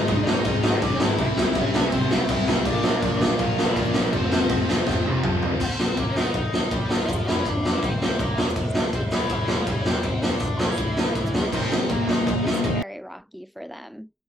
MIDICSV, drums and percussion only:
0, 0, Header, 1, 2, 480
1, 0, Start_track
1, 0, Tempo, 369231
1, 1555, Time_signature, 4, 2, 24, 8
1, 16672, End_track
2, 0, Start_track
2, 0, Title_t, "Drums"
2, 102, Note_on_c, 9, 49, 68
2, 109, Note_on_c, 9, 36, 120
2, 232, Note_off_c, 9, 49, 0
2, 239, Note_off_c, 9, 36, 0
2, 349, Note_on_c, 9, 38, 117
2, 479, Note_off_c, 9, 38, 0
2, 579, Note_on_c, 9, 49, 62
2, 589, Note_on_c, 9, 36, 127
2, 709, Note_off_c, 9, 49, 0
2, 719, Note_off_c, 9, 36, 0
2, 821, Note_on_c, 9, 38, 116
2, 951, Note_off_c, 9, 38, 0
2, 1067, Note_on_c, 9, 36, 125
2, 1067, Note_on_c, 9, 49, 65
2, 1197, Note_off_c, 9, 36, 0
2, 1197, Note_off_c, 9, 49, 0
2, 1300, Note_on_c, 9, 38, 124
2, 1430, Note_off_c, 9, 38, 0
2, 1537, Note_on_c, 9, 49, 62
2, 1542, Note_on_c, 9, 36, 118
2, 1667, Note_off_c, 9, 49, 0
2, 1672, Note_off_c, 9, 36, 0
2, 1782, Note_on_c, 9, 38, 121
2, 1912, Note_off_c, 9, 38, 0
2, 2016, Note_on_c, 9, 49, 68
2, 2021, Note_on_c, 9, 36, 118
2, 2146, Note_off_c, 9, 49, 0
2, 2151, Note_off_c, 9, 36, 0
2, 2261, Note_on_c, 9, 38, 117
2, 2391, Note_off_c, 9, 38, 0
2, 2497, Note_on_c, 9, 49, 67
2, 2499, Note_on_c, 9, 36, 114
2, 2627, Note_off_c, 9, 49, 0
2, 2629, Note_off_c, 9, 36, 0
2, 2739, Note_on_c, 9, 38, 109
2, 2869, Note_off_c, 9, 38, 0
2, 2971, Note_on_c, 9, 49, 75
2, 2976, Note_on_c, 9, 36, 127
2, 3101, Note_off_c, 9, 49, 0
2, 3106, Note_off_c, 9, 36, 0
2, 3218, Note_on_c, 9, 38, 116
2, 3348, Note_off_c, 9, 38, 0
2, 3450, Note_on_c, 9, 36, 116
2, 3450, Note_on_c, 9, 49, 77
2, 3580, Note_off_c, 9, 36, 0
2, 3580, Note_off_c, 9, 49, 0
2, 3682, Note_on_c, 9, 38, 120
2, 3812, Note_off_c, 9, 38, 0
2, 3931, Note_on_c, 9, 49, 66
2, 3932, Note_on_c, 9, 36, 119
2, 4061, Note_off_c, 9, 49, 0
2, 4062, Note_off_c, 9, 36, 0
2, 4174, Note_on_c, 9, 38, 126
2, 4304, Note_off_c, 9, 38, 0
2, 4405, Note_on_c, 9, 49, 62
2, 4412, Note_on_c, 9, 36, 123
2, 4535, Note_off_c, 9, 49, 0
2, 4542, Note_off_c, 9, 36, 0
2, 4660, Note_on_c, 9, 38, 97
2, 4790, Note_off_c, 9, 38, 0
2, 4892, Note_on_c, 9, 36, 121
2, 4896, Note_on_c, 9, 49, 61
2, 5022, Note_off_c, 9, 36, 0
2, 5026, Note_off_c, 9, 49, 0
2, 5123, Note_on_c, 9, 38, 127
2, 5253, Note_off_c, 9, 38, 0
2, 5367, Note_on_c, 9, 49, 63
2, 5368, Note_on_c, 9, 36, 111
2, 5497, Note_off_c, 9, 49, 0
2, 5498, Note_off_c, 9, 36, 0
2, 5613, Note_on_c, 9, 38, 117
2, 5743, Note_off_c, 9, 38, 0
2, 5841, Note_on_c, 9, 49, 65
2, 5846, Note_on_c, 9, 36, 120
2, 5971, Note_off_c, 9, 49, 0
2, 5976, Note_off_c, 9, 36, 0
2, 6100, Note_on_c, 9, 38, 104
2, 6230, Note_off_c, 9, 38, 0
2, 6328, Note_on_c, 9, 36, 111
2, 6331, Note_on_c, 9, 38, 66
2, 6458, Note_off_c, 9, 36, 0
2, 6461, Note_off_c, 9, 38, 0
2, 6568, Note_on_c, 9, 48, 66
2, 6698, Note_off_c, 9, 48, 0
2, 6806, Note_on_c, 9, 36, 127
2, 6816, Note_on_c, 9, 45, 99
2, 6936, Note_off_c, 9, 36, 0
2, 6946, Note_off_c, 9, 45, 0
2, 7051, Note_on_c, 9, 43, 102
2, 7181, Note_off_c, 9, 43, 0
2, 7283, Note_on_c, 9, 36, 98
2, 7289, Note_on_c, 9, 57, 110
2, 7413, Note_off_c, 9, 36, 0
2, 7419, Note_off_c, 9, 57, 0
2, 7529, Note_on_c, 9, 38, 111
2, 7659, Note_off_c, 9, 38, 0
2, 7763, Note_on_c, 9, 51, 71
2, 7765, Note_on_c, 9, 36, 110
2, 7893, Note_off_c, 9, 51, 0
2, 7895, Note_off_c, 9, 36, 0
2, 8012, Note_on_c, 9, 38, 96
2, 8142, Note_off_c, 9, 38, 0
2, 8239, Note_on_c, 9, 51, 64
2, 8245, Note_on_c, 9, 36, 110
2, 8369, Note_off_c, 9, 51, 0
2, 8375, Note_off_c, 9, 36, 0
2, 8495, Note_on_c, 9, 38, 97
2, 8625, Note_off_c, 9, 38, 0
2, 8726, Note_on_c, 9, 51, 73
2, 8728, Note_on_c, 9, 36, 125
2, 8856, Note_off_c, 9, 51, 0
2, 8858, Note_off_c, 9, 36, 0
2, 8971, Note_on_c, 9, 38, 107
2, 9101, Note_off_c, 9, 38, 0
2, 9212, Note_on_c, 9, 36, 113
2, 9219, Note_on_c, 9, 51, 71
2, 9342, Note_off_c, 9, 36, 0
2, 9349, Note_off_c, 9, 51, 0
2, 9466, Note_on_c, 9, 38, 108
2, 9596, Note_off_c, 9, 38, 0
2, 9693, Note_on_c, 9, 36, 96
2, 9696, Note_on_c, 9, 51, 63
2, 9823, Note_off_c, 9, 36, 0
2, 9826, Note_off_c, 9, 51, 0
2, 9946, Note_on_c, 9, 38, 99
2, 10076, Note_off_c, 9, 38, 0
2, 10176, Note_on_c, 9, 36, 122
2, 10184, Note_on_c, 9, 51, 76
2, 10306, Note_off_c, 9, 36, 0
2, 10314, Note_off_c, 9, 51, 0
2, 10423, Note_on_c, 9, 38, 105
2, 10553, Note_off_c, 9, 38, 0
2, 10653, Note_on_c, 9, 36, 122
2, 10657, Note_on_c, 9, 51, 73
2, 10783, Note_off_c, 9, 36, 0
2, 10787, Note_off_c, 9, 51, 0
2, 10892, Note_on_c, 9, 38, 118
2, 11022, Note_off_c, 9, 38, 0
2, 11126, Note_on_c, 9, 51, 80
2, 11129, Note_on_c, 9, 36, 103
2, 11256, Note_off_c, 9, 51, 0
2, 11259, Note_off_c, 9, 36, 0
2, 11372, Note_on_c, 9, 38, 106
2, 11502, Note_off_c, 9, 38, 0
2, 11607, Note_on_c, 9, 51, 75
2, 11610, Note_on_c, 9, 36, 108
2, 11737, Note_off_c, 9, 51, 0
2, 11740, Note_off_c, 9, 36, 0
2, 11849, Note_on_c, 9, 38, 102
2, 11979, Note_off_c, 9, 38, 0
2, 12083, Note_on_c, 9, 51, 78
2, 12087, Note_on_c, 9, 36, 104
2, 12213, Note_off_c, 9, 51, 0
2, 12217, Note_off_c, 9, 36, 0
2, 12317, Note_on_c, 9, 38, 98
2, 12447, Note_off_c, 9, 38, 0
2, 12566, Note_on_c, 9, 51, 78
2, 12570, Note_on_c, 9, 36, 110
2, 12696, Note_off_c, 9, 51, 0
2, 12700, Note_off_c, 9, 36, 0
2, 12812, Note_on_c, 9, 38, 120
2, 12942, Note_off_c, 9, 38, 0
2, 13039, Note_on_c, 9, 51, 61
2, 13051, Note_on_c, 9, 36, 109
2, 13169, Note_off_c, 9, 51, 0
2, 13181, Note_off_c, 9, 36, 0
2, 13289, Note_on_c, 9, 38, 103
2, 13419, Note_off_c, 9, 38, 0
2, 13516, Note_on_c, 9, 51, 68
2, 13529, Note_on_c, 9, 36, 107
2, 13646, Note_off_c, 9, 51, 0
2, 13659, Note_off_c, 9, 36, 0
2, 13768, Note_on_c, 9, 38, 115
2, 13898, Note_off_c, 9, 38, 0
2, 14007, Note_on_c, 9, 51, 76
2, 14013, Note_on_c, 9, 36, 107
2, 14137, Note_off_c, 9, 51, 0
2, 14143, Note_off_c, 9, 36, 0
2, 14261, Note_on_c, 9, 38, 107
2, 14391, Note_off_c, 9, 38, 0
2, 14499, Note_on_c, 9, 51, 79
2, 14500, Note_on_c, 9, 36, 108
2, 14629, Note_off_c, 9, 51, 0
2, 14630, Note_off_c, 9, 36, 0
2, 14742, Note_on_c, 9, 38, 104
2, 14872, Note_off_c, 9, 38, 0
2, 14983, Note_on_c, 9, 36, 95
2, 14986, Note_on_c, 9, 49, 86
2, 15113, Note_off_c, 9, 36, 0
2, 15116, Note_off_c, 9, 49, 0
2, 15230, Note_on_c, 9, 38, 115
2, 15360, Note_off_c, 9, 38, 0
2, 15462, Note_on_c, 9, 51, 76
2, 15466, Note_on_c, 9, 36, 106
2, 15592, Note_off_c, 9, 51, 0
2, 15596, Note_off_c, 9, 36, 0
2, 15712, Note_on_c, 9, 38, 101
2, 15842, Note_off_c, 9, 38, 0
2, 15952, Note_on_c, 9, 36, 118
2, 15962, Note_on_c, 9, 51, 78
2, 16082, Note_off_c, 9, 36, 0
2, 16092, Note_off_c, 9, 51, 0
2, 16202, Note_on_c, 9, 38, 98
2, 16332, Note_off_c, 9, 38, 0
2, 16432, Note_on_c, 9, 36, 114
2, 16432, Note_on_c, 9, 51, 74
2, 16562, Note_off_c, 9, 36, 0
2, 16562, Note_off_c, 9, 51, 0
2, 16672, End_track
0, 0, End_of_file